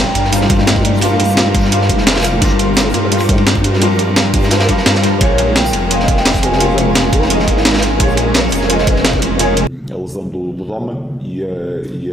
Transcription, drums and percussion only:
0.15 closed hi-hat medium
0.15 ride medium
0.24 snare soft
0.32 closed hi-hat loud
0.32 ride medium
0.41 snare soft
0.50 kick loud
0.50 closed hi-hat medium
0.50 ride medium
0.58 snare soft
0.67 snare loud
0.67 closed hi-hat loud
0.67 ride medium
0.76 kick medium
0.76 snare soft
0.85 closed hi-hat medium
0.85 ride medium
1.01 closed hi-hat medium
1.01 ride medium
1.20 closed hi-hat medium
1.20 ride medium
1.37 snare loud
1.37 closed hi-hat medium
1.37 ride medium
1.55 kick loud
1.55 closed hi-hat medium
1.55 ride medium
1.64 snare soft
1.72 closed hi-hat loud
1.72 ride medium
1.81 snare soft
1.89 kick medium
1.89 closed hi-hat medium
1.89 ride medium
1.98 snare soft
2.07 snare medium
2.07 snare loud
2.07 closed hi-hat medium
2.07 ride medium
2.11 snare loud
2.11 ride medium
2.15 snare medium
2.15 snare soft
2.15 ride medium
2.20 snare medium
2.20 ride medium
2.24 snare soft
2.24 closed hi-hat medium
2.24 ride medium
2.42 kick loud
2.42 closed hi-hat medium
2.42 ride loud
2.59 closed hi-hat medium
2.59 ride medium
2.77 snare loud
2.77 closed hi-hat medium
2.77 ride medium
2.94 closed hi-hat medium
2.94 ride medium
3.12 closed hi-hat medium
3.12 ride medium
3.20 ride medium
3.29 kick loud
3.29 closed hi-hat medium
3.38 ride medium
3.47 snare loud
3.47 closed hi-hat medium
3.47 ride medium
3.55 kick medium
3.64 closed hi-hat medium
3.64 ride medium
3.73 snare soft
3.82 closed hi-hat medium
3.82 ride medium
3.99 closed hi-hat medium
3.99 ride medium
4.16 snare loud
4.16 closed hi-hat medium
4.16 ride medium
4.34 kick loud
4.34 closed hi-hat medium
4.34 ride medium
4.43 snare soft
4.51 snare loud
4.51 closed hi-hat medium
4.51 ride medium
4.60 snare loud
4.60 ride medium
4.69 kick medium
4.69 closed hi-hat medium
4.69 ride medium
4.77 snare medium
4.86 snare loud
4.86 closed hi-hat medium
4.86 ride medium
4.95 snare soft
4.95 snare medium
5.03 snare soft
5.03 closed hi-hat medium
5.03 ride medium
5.21 kick loud
5.21 closed hi-hat medium
5.21 ride medium
5.38 closed hi-hat medium
5.38 ride medium
5.56 snare loud
5.56 closed hi-hat medium
5.56 ride medium
5.73 closed hi-hat medium
5.73 ride medium
5.91 closed hi-hat medium
5.91 ride medium
6.00 snare soft
6.08 kick loud
6.08 closed hi-hat medium
6.08 ride medium
6.17 snare soft
6.25 snare loud
6.25 closed hi-hat medium
6.25 ride medium
6.34 kick medium
6.34 snare soft
6.43 closed hi-hat medium
6.43 ride medium
6.52 snare soft
6.60 closed hi-hat medium
6.60 ride medium
6.78 closed hi-hat medium
6.78 ride medium
6.95 snare loud
6.95 closed hi-hat medium
6.95 ride medium
7.13 kick loud
7.13 closed hi-hat medium
7.13 ride medium
7.22 snare soft
7.30 closed hi-hat medium
7.30 ride medium
7.39 snare soft
7.48 kick medium
7.48 closed hi-hat medium
7.48 ride medium
7.57 snare soft
7.65 snare loud
7.65 snare medium
7.65 closed hi-hat medium
7.65 ride medium
7.69 snare medium
7.69 ride medium
7.74 snare loud
7.74 snare soft
7.74 ride medium
7.78 snare medium
7.78 ride medium
7.83 snare soft
7.83 closed hi-hat medium
7.83 ride medium
8.00 kick loud
8.00 closed hi-hat medium
8.00 ride medium
8.17 closed hi-hat medium
8.17 ride medium
8.34 snare loud
8.34 closed hi-hat loud
8.34 ride medium
8.52 closed hi-hat medium
8.52 ride medium
8.61 snare soft
8.70 closed hi-hat loud
8.70 ride medium
8.79 snare medium
8.87 kick loud
8.87 closed hi-hat medium
8.87 ride medium
8.96 snare soft
9.04 snare loud
9.04 closed hi-hat medium
9.04 ride medium
9.13 kick medium
9.13 snare soft
9.22 closed hi-hat medium
9.22 ride medium
9.39 closed hi-hat loud
9.39 ride medium
9.57 closed hi-hat medium
9.57 ride medium

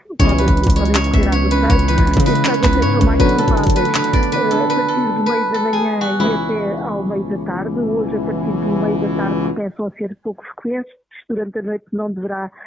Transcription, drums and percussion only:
0.20 kick loud
0.20 closed hi-hat medium
0.29 closed hi-hat medium
0.39 closed hi-hat medium
0.48 kick medium
0.48 closed hi-hat medium
0.57 closed hi-hat soft
0.64 kick loud
0.64 closed hi-hat medium
0.70 closed hi-hat medium
0.76 closed hi-hat medium
0.85 closed hi-hat medium
0.95 clap loud
0.95 closed hi-hat medium
1.04 closed hi-hat medium
1.14 kick loud
1.14 closed hi-hat medium
1.23 closed hi-hat medium
1.32 closed hi-hat medium
1.51 closed hi-hat medium
1.70 kick loud
1.70 closed hi-hat medium
1.79 closed hi-hat medium
1.89 closed hi-hat medium
1.98 kick medium
1.98 closed hi-hat medium
2.07 closed hi-hat medium
2.14 kick loud
2.14 closed hi-hat medium
2.20 closed hi-hat medium
2.26 open hi-hat medium
2.35 closed hi-hat medium
2.45 clap loud
2.45 closed hi-hat medium
2.54 closed hi-hat medium
2.64 kick loud
2.64 clap medium
2.64 closed hi-hat medium
2.73 closed hi-hat medium
2.82 closed hi-hat medium
3.01 kick loud
3.01 closed hi-hat medium
3.20 kick loud
3.20 closed hi-hat medium
3.29 closed hi-hat soft
3.39 closed hi-hat medium
3.48 kick medium
3.48 closed hi-hat medium
3.57 closed hi-hat medium
3.63 kick loud
3.63 closed hi-hat medium
3.70 closed hi-hat medium
3.76 closed hi-hat medium
3.85 closed hi-hat medium
3.95 clap loud
3.95 closed hi-hat medium
4.04 closed hi-hat medium
4.13 kick loud
4.13 closed hi-hat medium
4.23 closed hi-hat medium
4.32 closed hi-hat medium
4.51 closed hi-hat medium

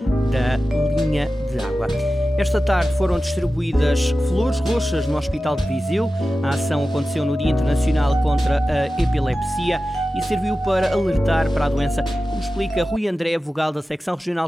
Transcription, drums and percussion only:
0.06 brush sweep soft
0.97 brush sweep soft
0.97 snare soft
0.97 hi-hat pedal soft
1.58 snare soft
1.89 brush sweep soft
1.89 snare soft
2.81 brush sweep soft
2.81 snare soft
2.81 hi-hat pedal soft
3.73 brush sweep soft
4.65 brush sweep soft
4.65 snare soft
4.65 hi-hat pedal soft
5.57 brush sweep soft
5.57 snare soft
6.51 brush sweep soft
6.51 snare soft
6.51 hi-hat pedal soft
7.44 brush sweep soft
8.38 brush sweep soft
8.38 snare soft
8.38 hi-hat pedal soft
8.98 snare soft
9.29 brush sweep soft
10.21 brush sweep soft
10.21 snare soft
10.21 hi-hat pedal soft
10.82 snare soft
11.14 brush sweep soft
12.06 brush sweep soft
12.06 snare soft
12.06 hi-hat pedal soft

